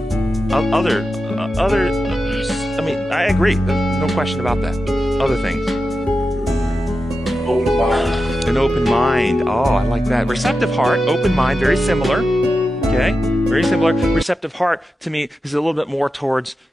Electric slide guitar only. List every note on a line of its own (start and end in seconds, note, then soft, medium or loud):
0.50 1.73 C#5 medium
1.71 2.02 A4 medium
2.05 2.10 C#5 medium
2.11 2.51 B4 medium
2.52 3.10 C#5 medium
3.70 4.85 A4 medium
4.87 5.26 G#4 medium
5.27 6.03 A4 medium
7.67 7.78 B4 medium
8.08 8.44 B4 loud
8.47 8.87 G#4 medium
8.87 9.46 F#4 medium
10.86 11.24 B4 medium
11.26 11.62 B4 loud
11.66 12.02 G#4 medium
12.06 12.64 F#4 medium
14.04 14.23 A4 medium